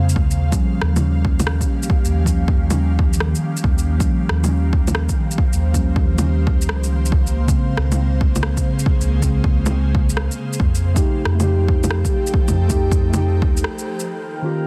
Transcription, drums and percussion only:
0.09 shaker
0.16 kick
0.31 shaker
0.52 kick, shaker
0.82 cross-stick
0.96 low bongo, shaker
1.25 kick
1.40 low bongo, shaker
1.47 cross-stick
1.61 kick, shaker
1.83 shaker
1.90 kick
2.05 shaker
2.26 kick, shaker
2.48 kick
2.70 low bongo, shaker
2.99 kick
3.13 shaker
3.20 cross-stick
3.35 shaker
3.57 shaker
3.64 kick
3.78 shaker
4.00 kick, shaker
4.29 cross-stick
4.44 low bongo, shaker
4.73 kick
4.87 low bongo, shaker
4.95 cross-stick
5.09 kick, shaker
5.31 shaker
5.38 kick
5.53 shaker
5.74 kick, shaker
5.96 kick
6.18 low bongo, shaker
6.47 kick
6.62 shaker
6.69 cross-stick
6.84 shaker
7.06 shaker
7.12 kick
7.27 shaker
7.48 kick, shaker
7.77 cross-stick
7.92 low bongo, shaker
8.21 kick
8.36 low bongo, shaker
8.43 cross-stick
8.57 kick, shaker
8.79 shaker
8.86 kick
9.01 shaker
9.22 kick, shaker
9.44 kick
9.66 low bongo, shaker
9.95 kick
10.10 shaker
10.17 cross-stick
10.31 shaker
10.53 shaker
10.60 kick
10.75 shaker
10.96 kick, shaker
11.25 cross-stick
11.40 low bongo, shaker
11.68 kick
11.84 low bongo, shaker
11.91 cross-stick
12.05 kick, shaker
12.27 shaker
12.34 kick
12.48 low bongo, shaker
12.70 kick, shaker
12.92 kick, shaker
13.14 low bongo, shaker
13.42 kick
13.57 shaker
13.64 cross-stick
13.79 shaker
14.00 shaker

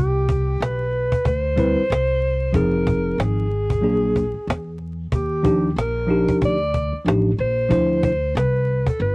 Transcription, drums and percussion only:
0.29 cajon bass
0.62 cajon slap
0.93 cajon slap
1.12 cajon bass
1.25 cajon bass
1.58 cajon bass
1.92 cajon slap
2.20 cajon slap
2.54 cajon bass
2.87 cajon bass
3.20 cajon slap
3.50 cajon slap
3.70 cajon bass
3.83 cajon slap
4.16 cajon bass
4.50 cajon slap
4.78 cajon slap
5.12 cajon bass
5.45 cajon bass
5.78 cajon slap
6.09 cajon slap
6.28 cajon bass
6.42 cajon bass
6.74 cajon bass
7.08 cajon slap
7.37 cajon slap
7.71 cajon bass
8.03 cajon bass
8.37 cajon slap
8.67 cajon slap
8.86 cajon bass
8.99 cajon slap

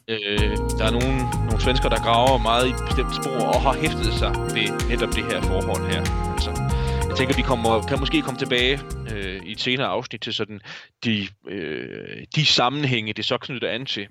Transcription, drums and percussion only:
0.38 kick, shaker
0.56 shaker
0.70 shaker
0.88 shaker
1.01 kick, clap, shaker
1.19 shaker
1.32 low woodblock, shaker
1.51 shaker
1.64 kick, shaker
1.82 shaker
1.96 low woodblock, shaker
2.14 low woodblock, shaker
2.27 kick, clap, shaker
2.46 shaker
2.60 shaker
2.77 shaker
2.90 kick, shaker
3.09 shaker
3.23 shaker
3.40 shaker
3.53 kick, clap, shaker
3.72 shaker
3.86 shaker
4.04 shaker
4.17 kick, shaker
4.34 low woodblock, shaker
4.49 shaker
4.66 shaker
4.80 kick, clap, shaker
4.98 shaker
5.12 shaker
5.30 shaker
5.43 kick, shaker
5.61 shaker
5.75 shaker
5.92 shaker
6.06 kick, clap, shaker
6.24 shaker
6.38 low woodblock, shaker
6.56 shaker
6.69 kick, shaker
6.87 shaker
7.01 low woodblock, shaker
7.19 low woodblock, shaker
7.33 kick, clap, shaker
7.51 shaker
7.65 shaker
7.82 shaker
7.96 kick, shaker
8.14 shaker
8.28 shaker
8.46 shaker
8.59 kick, clap, shaker
8.77 shaker
8.91 shaker
9.09 shaker
9.22 kick, shaker
9.39 low woodblock, shaker
9.54 shaker
9.72 shaker
9.85 kick, clap, shaker
10.04 shaker
10.17 shaker
10.35 shaker

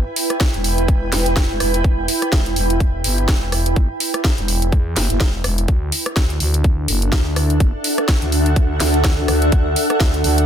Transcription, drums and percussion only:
0.16 open hi-hat
0.30 cross-stick, closed hi-hat
0.40 kick, snare, closed hi-hat
0.54 closed hi-hat
0.64 open hi-hat
0.78 closed hi-hat
0.88 kick, closed hi-hat
1.12 snare, open hi-hat
1.26 closed hi-hat
1.36 kick, snare, closed hi-hat
1.60 cross-stick, open hi-hat
1.74 closed hi-hat
1.84 kick, closed hi-hat
2.08 open hi-hat
2.22 cross-stick, closed hi-hat
2.32 kick, snare, closed hi-hat
2.46 closed hi-hat
2.56 open hi-hat
2.70 closed hi-hat
2.80 kick, closed hi-hat
3.04 open hi-hat
3.18 closed hi-hat
3.28 kick, snare, closed hi-hat
3.52 cross-stick, open hi-hat
3.66 closed hi-hat
3.76 kick, closed hi-hat
4.00 open hi-hat
4.14 cross-stick, closed hi-hat
4.24 kick, snare, closed hi-hat
4.38 closed hi-hat
4.48 open hi-hat
4.62 closed hi-hat
4.72 kick, closed hi-hat
4.96 snare, open hi-hat
5.10 closed hi-hat
5.20 kick, snare, closed hi-hat
5.44 cross-stick, open hi-hat
5.58 closed hi-hat
5.68 kick, closed hi-hat
5.92 open hi-hat
6.06 cross-stick, closed hi-hat
6.16 kick, snare, closed hi-hat
6.30 closed hi-hat
6.40 open hi-hat
6.54 closed hi-hat
6.64 kick, closed hi-hat
6.88 open hi-hat
7.02 closed hi-hat
7.12 kick, snare, closed hi-hat
7.36 cross-stick, open hi-hat
7.50 closed hi-hat
7.60 kick, closed hi-hat
7.84 open hi-hat
7.98 cross-stick, closed hi-hat
8.08 kick, snare, closed hi-hat
8.22 closed hi-hat
8.32 open hi-hat
8.46 closed hi-hat
8.56 kick, closed hi-hat
8.80 snare, open hi-hat
8.94 closed hi-hat
9.04 kick, snare, closed hi-hat
9.28 cross-stick, open hi-hat
9.42 closed hi-hat
9.52 kick, closed hi-hat
9.76 open hi-hat
9.90 cross-stick, closed hi-hat
10.00 kick, snare, closed hi-hat
10.14 closed hi-hat
10.24 open hi-hat
10.38 closed hi-hat

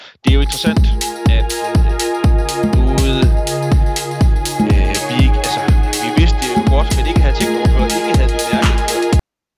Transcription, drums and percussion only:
0.27 kick, tambourine
0.42 tambourine
0.52 open hi-hat, tambourine
0.66 tambourine, high conga
0.77 kick, tambourine
0.92 tambourine
1.01 open hi-hat, tambourine
1.16 tambourine
1.26 kick, tambourine
1.40 tambourine
1.49 open hi-hat, tambourine
1.64 tambourine
1.75 kick, tambourine
1.89 tambourine
2.00 open hi-hat, tambourine
2.14 tambourine
2.24 kick, tambourine
2.38 tambourine
2.49 open hi-hat, tambourine
2.63 tambourine, high conga
2.73 kick, tambourine
2.87 tambourine
2.98 kick, open hi-hat, tambourine
3.13 tambourine
3.22 kick, tambourine
3.37 tambourine
3.47 open hi-hat, tambourine
3.62 tambourine
3.72 kick, tambourine
3.86 tambourine
3.96 open hi-hat, tambourine
4.11 tambourine
4.21 kick, tambourine
4.36 tambourine
4.45 open hi-hat, tambourine
4.60 tambourine, high conga
4.70 kick, tambourine
4.85 tambourine
4.95 open hi-hat, tambourine
5.09 tambourine
5.19 kick, tambourine
5.33 tambourine
5.44 open hi-hat, tambourine
5.58 tambourine
5.68 kick, tambourine
5.83 tambourine
5.93 open hi-hat, tambourine
6.08 tambourine
6.17 kick, tambourine
6.32 tambourine
6.42 open hi-hat, tambourine
6.56 tambourine, high conga
6.67 kick, tambourine
6.81 tambourine
6.90 kick, open hi-hat, tambourine
7.05 tambourine
7.16 kick, tambourine
7.30 tambourine
7.40 open hi-hat, tambourine, high conga
7.54 tambourine
7.65 kick, tambourine
7.79 tambourine, high conga
7.90 open hi-hat, tambourine
8.04 tambourine
8.14 kick, closed hi-hat, tambourine
8.28 closed hi-hat, tambourine
8.39 open hi-hat, tambourine
8.53 tambourine, high conga
8.63 kick, clap, closed hi-hat, tambourine
8.78 closed hi-hat, tambourine
8.88 open hi-hat, tambourine
9.02 closed hi-hat, tambourine
9.13 kick, closed hi-hat, tambourine

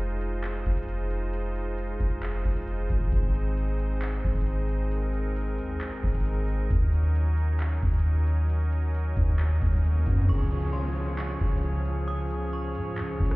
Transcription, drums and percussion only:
0.21 closed hi-hat
0.43 clap, closed hi-hat
0.66 kick, closed hi-hat
0.72 closed hi-hat
0.77 closed hi-hat
0.83 closed hi-hat
0.88 closed hi-hat
1.10 closed hi-hat
1.33 closed hi-hat
1.56 closed hi-hat
1.78 closed hi-hat
2.00 kick, closed hi-hat
2.23 clap, closed hi-hat
2.45 kick, closed hi-hat
2.51 closed hi-hat
2.56 closed hi-hat
2.62 closed hi-hat
2.67 closed hi-hat
2.90 kick, closed hi-hat
3.12 kick, closed hi-hat
3.35 closed hi-hat
3.57 closed hi-hat
3.79 closed hi-hat
4.02 clap, closed hi-hat
4.24 kick, closed hi-hat
4.30 closed hi-hat
4.35 closed hi-hat
4.41 closed hi-hat
4.46 closed hi-hat
4.69 closed hi-hat
4.91 closed hi-hat
5.14 closed hi-hat
5.36 closed hi-hat
5.58 closed hi-hat
5.81 clap, closed hi-hat
6.03 kick, closed hi-hat
6.09 closed hi-hat
6.15 closed hi-hat
6.20 closed hi-hat
6.26 closed hi-hat
6.48 closed hi-hat
6.70 kick, closed hi-hat
6.93 closed hi-hat
7.15 closed hi-hat
7.37 closed hi-hat
7.60 clap, closed hi-hat
7.82 kick, closed hi-hat
7.88 closed hi-hat
7.94 closed hi-hat
7.99 closed hi-hat
8.05 closed hi-hat
8.27 closed hi-hat
8.50 closed hi-hat
8.72 closed hi-hat
8.94 closed hi-hat
9.17 kick, closed hi-hat
9.39 clap, closed hi-hat
9.62 kick, closed hi-hat
9.67 closed hi-hat
9.73 closed hi-hat
9.78 closed hi-hat
9.84 closed hi-hat
10.06 kick, closed hi-hat
10.29 kick, closed hi-hat, crash
10.51 closed hi-hat
10.74 closed hi-hat
10.96 closed hi-hat
11.18 clap, closed hi-hat
11.41 kick, closed hi-hat
11.46 closed hi-hat
11.52 closed hi-hat
11.57 closed hi-hat
11.63 closed hi-hat
11.85 closed hi-hat
12.08 closed hi-hat
12.30 closed hi-hat
12.53 closed hi-hat
12.75 closed hi-hat
12.97 clap, closed hi-hat
13.20 kick, closed hi-hat
13.25 closed hi-hat
13.31 cross-stick, closed hi-hat

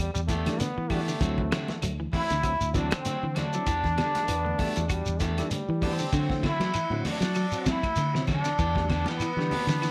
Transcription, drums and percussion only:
0.15 shekere
0.29 kick, closed hi-hat, high conga, shekere
0.45 snare, closed hi-hat, high conga, claves, shekere
0.59 snare, closed hi-hat, high conga, shekere
0.90 kick, open hi-hat, low conga, claves, shekere
1.08 shekere
1.21 kick, closed hi-hat, shekere
1.38 kick, low conga
1.51 snare, closed hi-hat, claves
1.68 snare, high conga, shekere
1.82 closed hi-hat, claves, shekere
2.13 kick, open hi-hat, high conga, low conga, shekere
2.30 snare, closed hi-hat, shekere
2.43 kick, closed hi-hat, claves, shekere
2.61 shekere
2.74 kick, closed hi-hat, high conga, shekere
2.91 snare, closed hi-hat, claves, shekere
3.05 closed hi-hat, high conga, shekere
3.36 snare, closed hi-hat, high conga, low conga, claves, shekere
3.53 shekere
3.67 kick, closed hi-hat, shekere
3.84 kick, snare, low conga
3.98 snare, closed hi-hat, claves
4.15 snare, closed hi-hat, high conga, shekere
4.28 closed hi-hat, claves, shekere
4.46 high conga
4.59 kick, open hi-hat, high conga, low conga, shekere
4.76 closed hi-hat, shekere
4.89 kick, closed hi-hat, claves, shekere
5.06 shekere
5.20 kick, snare, closed hi-hat, high conga, shekere
5.38 snare, closed hi-hat, high conga, claves, shekere
5.51 closed hi-hat, high conga, shekere
5.82 kick, open hi-hat, high conga, low conga, claves, shekere
5.98 shekere
6.13 kick, snare, ride bell, shekere
6.30 kick, snare, high conga
6.43 kick, snare, ride bell, claves
6.61 snare, ride bell, high conga, shekere
6.74 ride bell, claves, shekere
6.92 high conga
7.05 open hi-hat, high conga, low conga, shekere
7.22 snare, ride bell, shekere
7.35 ride bell, claves, shekere
7.52 shekere
7.66 kick, snare, ride bell, high conga, shekere
7.83 kick, ride bell, high conga, claves, shekere
7.96 ride bell, high conga, shekere
8.15 snare
8.27 kick, snare, ride bell, low conga, claves, shekere
8.44 snare, ride bell, shekere
8.59 kick, ride bell, shekere
8.75 kick, snare, high conga, low conga
8.89 kick, snare, ride bell, claves
9.06 snare, ride bell, high conga, shekere
9.20 ride bell, claves, shekere
9.40 snare
9.51 open hi-hat, high conga, low conga, shekere
9.68 snare, ride bell, shekere
9.82 snare, ride bell, claves, shekere

